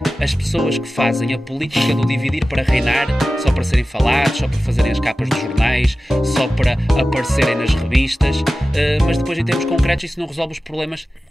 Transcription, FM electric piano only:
0.00 0.11 D#4 medium
0.00 0.11 E4 medium
0.00 0.11 G#4 medium
0.00 0.11 B4 loud
0.58 0.77 A#2 medium
0.58 0.77 C#4 medium
0.58 0.77 F4 medium
0.58 0.77 G#4 medium
0.58 0.77 C5 medium
0.97 1.36 A#2 medium
0.97 1.36 C#4 medium
0.97 1.36 F4 medium
0.97 1.36 G#4 medium
0.97 1.36 C5 medium
1.75 2.21 A#2 medium
1.75 2.21 C#4 medium
1.75 2.21 F4 medium
1.75 2.21 G#4 medium
1.75 2.21 C5 medium
2.68 2.94 D4 medium
2.68 2.94 D#4 medium
2.68 2.94 G4 medium
2.68 2.94 A#4 loud
3.21 3.59 D4 medium
3.21 3.60 D#4 medium
3.21 3.60 G4 medium
3.21 3.60 A#4 loud
3.99 4.38 D4 medium
3.99 4.38 D#4 medium
3.99 4.38 G4 medium
3.99 4.39 A#4 medium
4.79 5.05 D4 medium
4.79 5.05 D#4 medium
4.79 5.05 G4 medium
4.79 5.05 C5 loud
5.31 5.70 D4 medium
5.31 5.70 D#4 medium
5.31 5.70 G4 medium
5.31 5.70 A#4 medium
6.10 6.49 D4 medium
6.10 6.49 D#4 medium
6.10 6.49 G4 medium
6.10 6.49 C5 medium
6.89 7.15 D#4 medium
6.89 7.15 E4 medium
6.89 7.15 G#4 medium
6.89 7.15 B4 loud
7.42 7.80 D#4 medium
7.42 7.81 E4 medium
7.42 7.81 G#4 medium
7.42 7.81 C#5 medium
8.21 8.59 D#4 medium
8.21 8.60 E4 medium
8.21 8.60 G#4 medium
8.21 8.60 B4 medium
9.00 9.26 C#4 medium
9.00 9.26 F4 medium
9.00 9.26 G#4 medium
9.00 9.26 C5 medium
9.52 9.91 C#4 medium
9.52 9.91 F4 medium
9.52 9.91 G#4 medium
9.52 9.91 C5 medium

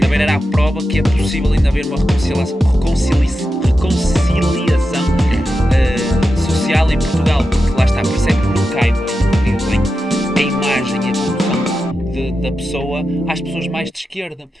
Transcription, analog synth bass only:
0.15 0.24 G2 loud
0.28 0.37 G2 medium
0.93 1.02 G1 medium
1.19 1.27 G2 medium
1.32 1.42 F1 soft
1.45 1.77 F1 loud
1.97 2.05 F1 medium
2.22 2.31 F2 medium
2.35 2.44 F2 medium
2.74 3.02 F1 loud
3.00 3.32 C2 loud
3.64 3.96 D2 loud
4.04 4.12 D1 medium
4.30 4.38 D2 loud
4.42 4.51 D2 medium
5.07 5.16 D1 medium
5.33 5.41 D2 medium
5.46 5.56 E1 soft
5.59 5.91 E1 loud
6.11 6.19 E1 medium
6.36 6.45 E2 loud
6.49 6.58 E2 medium
6.88 7.05 E1 loud
7.14 7.46 E2 medium
7.52 7.70 E1 loud
7.78 8.10 G2 loud
8.17 8.26 G1 medium
8.43 8.51 G2 loud
8.55 8.65 G2 medium
9.21 9.29 G1 medium
9.46 9.55 G2 medium
9.59 9.70 F1 soft
9.72 9.85 F1 loud

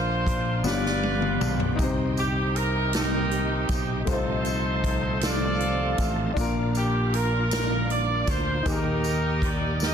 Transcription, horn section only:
0.00 0.63 F4 medium
0.00 0.63 C5 medium
0.67 1.77 F4 medium
0.67 1.76 B4 medium
0.67 1.52 D5 loud
2.18 2.53 G4 medium
2.55 2.94 A#4 loud
2.95 4.05 D#4 medium
2.95 4.05 G4 medium
2.95 3.66 A#4 loud
4.09 5.19 D#4 medium
4.09 5.19 A4 medium
4.09 5.19 C5 loud
5.23 6.33 F4 loud
5.23 6.33 A4 medium
5.23 6.09 D5 loud
6.77 7.11 G4 medium
7.14 7.51 A#4 medium
7.52 7.87 A#4 loud
7.91 8.28 D5 medium
8.29 8.66 C5 medium
8.68 9.77 D#4 medium
8.68 9.77 G4 medium
8.68 9.43 A#4 loud
9.46 9.82 D5 loud
9.84 9.94 G4 medium
9.84 9.94 A#4 medium
9.84 9.94 D#5 loud

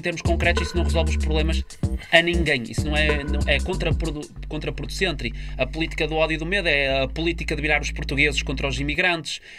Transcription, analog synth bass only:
0.25 0.65 D2 medium
0.75 1.22 D2 medium
1.20 1.60 C2 medium
1.83 1.95 C2 loud
2.33 2.42 C2 medium
2.78 3.18 C2 medium
3.28 3.65 C2 medium
3.73 4.12 G1 medium
4.36 6.86 G1 medium
6.89 8.95 A1 medium

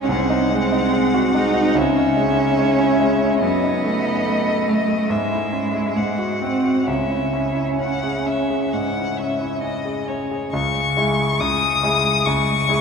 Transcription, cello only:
0.09 1.32 C4 medium
1.34 1.77 D#4 medium
1.76 3.42 C#4 medium
3.43 4.69 B3 medium
4.68 5.11 A3 medium
5.10 6.43 G#3 medium
6.42 6.87 C4 medium
6.88 9.59 C#4 soft
10.53 12.80 G#3 soft

